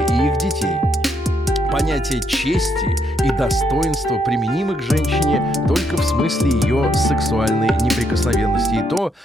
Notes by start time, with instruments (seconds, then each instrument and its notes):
Already playing: harp F4 G4 A4 C5 D5
0.08 808-style bass D2, closed hi-hat
0.19 harp A4
0.40 closed hi-hat
0.51 closed hi-hat
0.61 808-style bass D3, harp G4, closed hi-hat
0.83 808-style bass D2
0.94 closed hi-hat
1.04 harp F4, snare
1.26 808-style bass D2, closed hi-hat
1.47 808-style bass G1, harp G4, closed hi-hat
1.69 harp E4
1.79 808-style bass G1, closed hi-hat
1.90 harp F4
2.11 closed hi-hat
2.22 closed hi-hat
2.33 harp A#4, snare, closed hi-hat
2.54 808-style bass G1, harp A4
2.65 closed hi-hat
2.75 harp A#4
2.87 808-style bass D2
2.97 closed hi-hat
3.19 808-style bass G1, harp G4, closed hi-hat
3.29 cross-stick
3.41 harp G4
3.51 808-style bass G1, closed hi-hat
3.61 harp A4
3.83 closed hi-hat
3.94 closed hi-hat
4.04 harp G4
4.47 harp F4
4.90 808-style bass D2, felt piano D3, harp D5, closed hi-hat
4.97 closed hi-hat
5.05 closed hi-hat
5.12 felt piano F3, harp G4
5.22 closed hi-hat
5.33 808-style bass D3, felt piano A3, harp A4
5.54 felt piano D4, closed hi-hat
5.65 808-style bass D2
5.76 felt piano E4, harp D5, snare, closed hi-hat
5.87 808-style bass F2
5.97 808-style bass D2, felt piano D4, harp C5, closed hi-hat
6.08 closed hi-hat
6.19 felt piano A3, harp D5
6.40 808-style bass D2, felt piano F3, closed hi-hat
6.51 closed hi-hat
6.62 808-style bass D2, felt piano D3, harp D5, closed hi-hat
6.83 felt piano F3, harp G4
6.94 808-style bass D2, closed hi-hat
7.04 felt piano A3, harp A4
7.26 felt piano D4, closed hi-hat
7.47 808-style bass D3, felt piano E4, harp G4, closed hi-hat
7.69 808-style bass D2, felt piano D4, cross-stick
7.80 closed hi-hat
7.90 felt piano A3, harp F4, snare
8.01 closed hi-hat
8.12 808-style bass D2, felt piano F3
8.23 closed hi-hat
8.33 808-style bass G1, felt piano G3, harp G4, closed hi-hat
8.54 felt piano A#3, harp E4
8.65 closed hi-hat
8.76 felt piano D4, harp F4